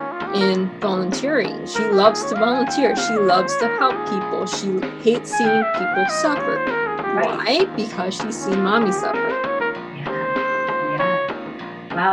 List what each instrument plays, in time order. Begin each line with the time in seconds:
Already playing: tine electric piano D#3 G#3 C4 C#4 F4, trumpet C#4
0.12 trumpet F4
0.19 slap bass D#2, tine electric piano D#3 G#3 C4 C#4 F4, kick, ride, muted conga
0.27 trumpet G4
0.37 high conga, low conga
0.41 trumpet A#4
0.50 slap bass A#1, ride
0.81 slap bass D#2, tine electric piano D#3 G#3 C4 C#4 F4, kick, ride, muted conga, low conga
0.98 high conga, low conga
1.12 slap bass D#2, snare, ride
1.28 low conga
1.43 tine electric piano D#3 G#3 C4 C#4 F4, ride, muted conga
1.60 high conga
1.74 slap bass D#2, trumpet A#4, ride, low conga
1.91 trumpet G4, low conga
2.04 slap bass D#2, tine electric piano D#3 G#3 C4 C#4 F4, trumpet G#4, kick, ride, muted conga
2.21 trumpet C#5, high conga, low conga
2.35 slap bass A#1, trumpet F5, ride
2.53 trumpet G#5
2.66 slap bass D#2, tine electric piano D#3 G#3 C4 C#4 F4, trumpet G5, kick, ride, muted conga
2.79 trumpet G#5
2.83 low conga
2.90 trumpet G5
2.97 slap bass D#2, trumpet F5, snare, ride
3.17 trumpet C#5
3.28 tine electric piano D#3 G#3 C4 C#4 F4, ride, muted conga, low conga
3.33 trumpet C5
3.45 high conga
3.49 trumpet C#5
3.59 slap bass D#2, trumpet A#4, ride
3.79 trumpet G4
3.90 slap bass D#2, tine electric piano D#3 G#3 C4 C#4 F4, kick, ride, muted conga
3.96 trumpet G#4
4.07 high conga, low conga
4.21 slap bass A#1, ride
4.52 slap bass D#2, tine electric piano D#3 G#3 C4 C#4 G#4, kick, ride, muted conga
4.69 high conga, low conga
4.82 slap bass D#2, snare, ride
5.00 low conga
5.13 tine electric piano D#3 G#3 C4 C#4 G#4, ride, muted conga, low conga
5.30 trumpet G#5, high conga
5.43 slap bass D#2, trumpet G5, ride
5.63 trumpet E5
5.74 slap bass D#2, tine electric piano D#3 G#3 C4 C#4 F4, kick, ride, muted conga
5.79 trumpet F5
5.91 trumpet G5, high conga, low conga
6.05 slap bass A#1, ride
6.10 trumpet D#5
6.26 trumpet C5
6.35 slap bass D#2, tine electric piano D#3 G#3 C4 C#4 F4, kick, ride, muted conga
6.40 trumpet C#5
6.52 high conga, low conga
6.57 trumpet C5
6.66 slap bass D#2, snare, ride
6.71 trumpet A#4
6.83 low conga
6.87 trumpet G#4
6.97 tine electric piano D#3 G#3 C4 C#4 F4, ride, muted conga, low conga
7.03 trumpet G4
7.14 high conga
7.29 slap bass D#2, ride
7.59 slap bass D#2, tine electric piano D#3 G#3 C4 C#4 F4, kick, ride, muted conga
7.74 high conga, low conga
7.90 slap bass A#1, ride
8.20 slap bass D#2, tine electric piano D#3 G#3 C4 C#4 F4, kick, ride, muted conga
8.35 high conga
8.40 trumpet C#4
8.52 slap bass D#2, trumpet F4, snare, ride
8.66 trumpet G#4, low conga
8.81 tine electric piano D#3 G#3 C4 C#4 F4, trumpet G4, ride, muted conga
8.97 trumpet G#4, high conga, low conga
9.14 slap bass D#2, trumpet A#4, snare
9.28 trumpet C5, snare
9.44 slap bass D#2, tine electric piano D#3 G#3 C4 C#4 F4, trumpet C#5, kick, ride, muted conga
9.60 trumpet A#4, high conga, low conga
9.75 slap bass A#1, ride
10.05 slap bass D#2, tine electric piano D#3 G#3 C4 C#4 G4, trumpet C5, kick, ride, muted conga
10.22 high conga, low conga
10.36 slap bass D#2, snare, ride
10.53 low conga
10.67 tine electric piano D#3 G#3 C4 C#4 F4, ride, muted conga, low conga
10.84 high conga
10.98 slap bass D#2, trumpet C#5, ride
11.28 slap bass D#2, tine electric piano D#3 G#3 C4 C#4 F4, kick, ride, muted conga
11.46 high conga, low conga
11.59 slap bass A#1, ride
11.90 slap bass D#2, tine electric piano D#3 G#3 C4 C#4 G#4, kick, ride, muted conga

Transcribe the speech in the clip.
in volunteering she loves to volunteer she loves to help people she hates seeing people suffer Right. why because she's seen mommy suffer Yes. Yes. Wow.